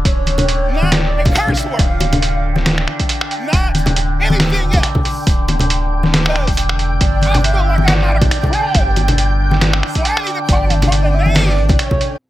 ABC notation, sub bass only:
X:1
M:4/4
L:1/16
Q:"Swing 16ths" 1/4=138
K:Dm
V:1 name="Sub bass" clef=bass
D,,,8- D,,,2 E,,,2 z4 | D,,,8- D,,,2 z6 | D,,,8- D,,,2 E,,,2 z4 | D,,,8- D,,,2 E,,,4- E,,, F,,, |
G,,,8- G,,,2 A,,,2 z4 | G,,,8- G,,,2 z6 | G,,,8- G,,,2 A,,,2 z4 |]